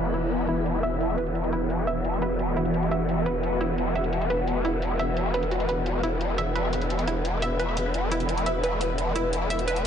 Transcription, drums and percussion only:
0.05 closed hi-hat soft
0.14 closed hi-hat medium
0.31 closed hi-hat medium
0.48 closed hi-hat medium
0.66 closed hi-hat medium
0.83 closed hi-hat loud
1.01 closed hi-hat medium
1.18 closed hi-hat medium
1.26 closed hi-hat soft
1.35 closed hi-hat medium
1.44 closed hi-hat soft
1.52 closed hi-hat medium
1.70 closed hi-hat medium
1.87 closed hi-hat medium
2.05 closed hi-hat medium
2.22 closed hi-hat medium
2.39 closed hi-hat medium
2.57 closed hi-hat medium
2.65 closed hi-hat soft
2.74 closed hi-hat medium
2.83 closed hi-hat soft
2.91 closed hi-hat medium
3.09 closed hi-hat medium
3.26 closed hi-hat medium
3.43 closed hi-hat medium
3.61 closed hi-hat medium
3.78 closed hi-hat medium
3.95 closed hi-hat medium
4.04 closed hi-hat soft
4.13 closed hi-hat medium
4.21 closed hi-hat soft
4.30 closed hi-hat medium
4.47 closed hi-hat medium
4.65 closed hi-hat medium
4.82 closed hi-hat medium
4.99 closed hi-hat medium
5.17 closed hi-hat medium
5.34 closed hi-hat medium
5.43 closed hi-hat soft
5.51 closed hi-hat medium
5.60 closed hi-hat soft
5.69 closed hi-hat medium
5.86 closed hi-hat medium
6.03 closed hi-hat medium
6.21 closed hi-hat medium
6.38 closed hi-hat medium
6.56 closed hi-hat medium
6.73 closed hi-hat medium
6.82 closed hi-hat soft
6.90 closed hi-hat medium
6.99 closed hi-hat soft
7.08 closed hi-hat medium
7.25 closed hi-hat medium
7.42 closed hi-hat medium
7.60 closed hi-hat medium
7.77 closed hi-hat loud
7.94 closed hi-hat medium
8.12 closed hi-hat medium
8.20 closed hi-hat soft
8.29 closed hi-hat medium
8.38 closed hi-hat soft
8.46 closed hi-hat medium
8.64 closed hi-hat medium
8.81 closed hi-hat medium
8.98 closed hi-hat medium
9.16 closed hi-hat medium
9.33 closed hi-hat medium
9.50 closed hi-hat medium
9.59 closed hi-hat soft
9.68 closed hi-hat medium
9.76 closed hi-hat soft

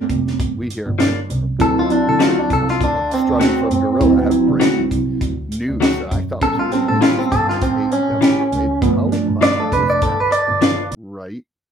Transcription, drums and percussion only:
0.10 kick medium
0.10 closed hi-hat medium
0.27 snare soft
0.40 kick loud
0.40 closed hi-hat medium
0.70 closed hi-hat medium
1.00 snare loud
1.00 closed hi-hat medium
1.30 closed hi-hat medium
1.60 kick loud
1.60 closed hi-hat medium
1.90 closed hi-hat soft
2.20 snare loud
2.20 closed hi-hat medium
2.50 kick medium
2.50 closed hi-hat medium
2.68 snare soft
2.81 kick loud
2.81 closed hi-hat medium
3.11 closed hi-hat medium
3.41 snare loud
3.41 closed hi-hat medium
3.71 closed hi-hat medium
4.01 kick loud
4.01 closed hi-hat medium
4.31 closed hi-hat medium
4.61 snare loud
4.61 closed hi-hat medium
4.91 kick medium
4.91 closed hi-hat medium
5.21 kick loud
5.21 closed hi-hat medium
5.52 closed hi-hat medium
5.82 snare loud
5.82 closed hi-hat medium
6.11 kick medium
6.11 closed hi-hat medium
6.42 kick loud
6.42 closed hi-hat medium
6.72 snare soft
6.72 closed hi-hat medium
7.02 snare loud
7.02 closed hi-hat medium
7.32 kick medium
7.32 closed hi-hat medium
7.50 snare soft
7.61 kick loud
7.61 closed hi-hat medium
7.92 closed hi-hat medium
8.22 snare loud
8.22 closed hi-hat medium
8.52 closed hi-hat medium
8.82 kick loud
8.82 closed hi-hat medium
9.12 snare soft
9.12 closed hi-hat medium
9.42 snare loud
9.42 closed hi-hat medium
9.72 kick medium
9.72 closed hi-hat medium
10.02 kick loud
10.02 closed hi-hat medium
10.32 closed hi-hat medium
10.62 snare loud
10.62 closed hi-hat medium
10.92 closed hi-hat medium

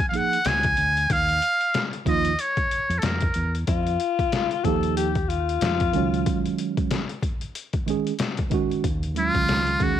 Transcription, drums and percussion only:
0.14 closed hi-hat medium
0.33 closed hi-hat medium
0.45 snare loud
0.45 closed hi-hat loud
0.63 kick medium
0.63 closed hi-hat medium
0.77 closed hi-hat medium
0.97 closed hi-hat soft
1.10 kick loud
1.10 closed hi-hat loud
1.29 closed hi-hat medium
1.42 closed hi-hat medium
1.61 closed hi-hat soft
1.74 snare loud
1.74 closed hi-hat medium
1.93 closed hi-hat soft
2.06 kick medium
2.06 closed hi-hat medium
2.25 closed hi-hat medium
2.39 closed hi-hat loud
2.57 kick medium
2.57 closed hi-hat soft
2.71 closed hi-hat medium
2.90 closed hi-hat medium
3.02 snare loud
3.02 closed hi-hat loud
3.21 kick medium
3.21 closed hi-hat medium
3.34 closed hi-hat medium
3.55 closed hi-hat soft
3.67 kick loud
3.67 closed hi-hat loud
3.87 closed hi-hat soft
4.00 closed hi-hat medium
4.19 kick medium
4.19 closed hi-hat soft
4.32 snare loud
4.32 closed hi-hat medium
4.51 closed hi-hat soft
4.64 kick medium
4.64 closed hi-hat medium
4.83 closed hi-hat medium
4.97 closed hi-hat loud
5.15 kick medium
5.15 closed hi-hat soft
5.30 closed hi-hat medium
5.49 closed hi-hat medium
5.61 snare loud
5.61 closed hi-hat loud
5.80 kick medium
5.80 closed hi-hat medium
5.93 closed hi-hat medium
6.14 closed hi-hat soft
6.26 kick loud
6.26 closed hi-hat loud
6.45 closed hi-hat medium
6.58 closed hi-hat medium
6.77 kick medium
6.77 closed hi-hat soft
6.91 snare loud
6.91 closed hi-hat medium
7.09 closed hi-hat soft
7.23 kick medium
7.23 closed hi-hat medium
7.41 closed hi-hat medium
7.55 closed hi-hat loud
7.73 kick medium
7.73 closed hi-hat soft
7.88 closed hi-hat medium
8.07 closed hi-hat medium
8.19 snare loud
8.19 closed hi-hat loud
8.37 kick medium
8.37 closed hi-hat medium
8.51 kick loud
8.51 closed hi-hat medium
8.71 closed hi-hat soft
8.84 kick loud
8.84 closed hi-hat medium
9.03 closed hi-hat medium
9.16 closed hi-hat medium
9.35 kick medium
9.35 closed hi-hat soft
9.48 snare loud
9.48 closed hi-hat medium
9.67 closed hi-hat soft
9.80 kick loud
9.80 closed hi-hat medium

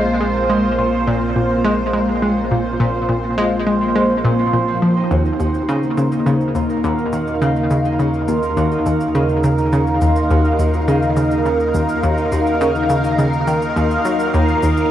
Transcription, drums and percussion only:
5.11 shaker soft
5.25 shaker soft
5.40 percussion blips medium
5.40 shaker medium
5.54 shaker soft
5.69 shaker soft
5.83 shaker soft
5.98 shaker medium
6.12 percussion blips medium
6.12 shaker medium
6.26 shaker medium
6.41 shaker soft
6.55 shaker medium
6.70 shaker soft
6.84 shaker medium
6.98 shaker soft
7.13 shaker medium
7.27 shaker medium
7.42 shaker medium
7.56 shaker soft
7.71 percussion blips medium
7.71 shaker medium
7.85 percussion blips soft
7.85 shaker medium
7.99 shaker soft
8.14 shaker soft
8.28 shaker medium
8.43 percussion blips medium
8.43 shaker medium
8.57 shaker medium
8.72 shaker soft
8.86 shaker medium
9.00 shaker medium
9.15 shaker medium
9.29 shaker soft
9.44 shaker loud
9.58 shaker medium
9.72 shaker medium
9.87 shaker soft
10.01 percussion blips medium
10.01 shaker medium
10.16 shaker medium
10.30 shaker medium
10.45 shaker soft
10.59 shaker medium
10.74 percussion blips soft
10.74 shaker medium
10.88 shaker medium
11.02 shaker soft
11.17 shaker medium
11.31 shaker medium
11.46 shaker medium
11.60 shaker soft
11.74 shaker loud
11.89 shaker medium
12.03 shaker medium
12.18 shaker soft
12.32 percussion blips soft
12.32 shaker medium
12.47 percussion blips soft
12.47 shaker soft
12.61 shaker medium
12.75 shaker soft
12.90 shaker medium
13.04 percussion blips soft
13.04 shaker medium
13.19 shaker medium
13.33 shaker soft
13.47 shaker medium
13.62 shaker medium
13.76 shaker medium
13.91 shaker soft
14.05 shaker medium
14.20 shaker medium
14.34 shaker medium
14.48 shaker soft
14.63 percussion blips soft
14.63 shaker medium
14.77 shaker soft

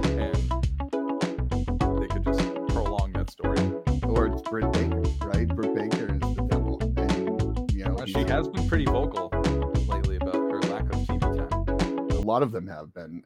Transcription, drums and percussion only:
0.04 snare loud
0.04 clap medium
0.04 closed hi-hat medium
0.34 kick medium
0.34 open hi-hat medium
0.51 closed hi-hat soft
0.63 kick loud
0.63 closed hi-hat medium
0.93 closed hi-hat soft
1.22 snare loud
1.22 clap medium
1.22 closed hi-hat medium
1.52 open hi-hat medium
1.81 kick loud
1.81 closed hi-hat medium
2.10 closed hi-hat medium
2.39 snare loud
2.39 clap loud
2.39 closed hi-hat medium
2.69 kick medium
2.69 open hi-hat medium
2.86 closed hi-hat soft
2.99 kick loud
2.99 closed hi-hat loud
3.28 closed hi-hat medium
3.57 snare loud
3.57 clap medium
3.57 closed hi-hat medium
3.87 kick medium
3.87 open hi-hat medium
4.16 kick loud
4.16 closed hi-hat medium
4.45 closed hi-hat medium
4.75 snare loud
4.75 clap medium
4.75 closed hi-hat medium
5.04 kick medium
5.04 open hi-hat medium
5.22 closed hi-hat medium
5.34 kick loud
5.34 closed hi-hat medium
5.63 closed hi-hat medium
5.92 snare loud
5.92 clap medium
5.92 closed hi-hat medium
6.22 open hi-hat medium
6.51 kick loud
6.51 closed hi-hat medium
6.81 closed hi-hat medium
7.10 snare loud
7.10 clap medium
7.10 closed hi-hat medium
7.39 kick medium
7.39 closed hi-hat medium
7.57 closed hi-hat soft
7.69 kick loud
7.69 closed hi-hat medium
7.98 closed hi-hat medium
8.28 closed hi-hat medium
8.28 high tom medium
8.57 mid tom medium
8.57 open hi-hat medium
8.74 floor tom loud
8.86 kick loud
8.86 closed hi-hat loud
9.16 closed hi-hat medium
9.45 snare loud
9.45 clap medium
9.45 closed hi-hat medium
9.74 kick medium
9.74 open hi-hat medium
9.92 closed hi-hat medium
10.04 kick loud
10.04 closed hi-hat medium
10.34 closed hi-hat medium
10.63 snare loud
10.63 clap medium
10.63 closed hi-hat medium
10.93 open hi-hat medium
11.22 kick loud
11.22 closed hi-hat medium
11.52 closed hi-hat medium
11.80 snare loud
11.80 clap medium
11.80 closed hi-hat medium
12.10 kick medium
12.10 open hi-hat medium

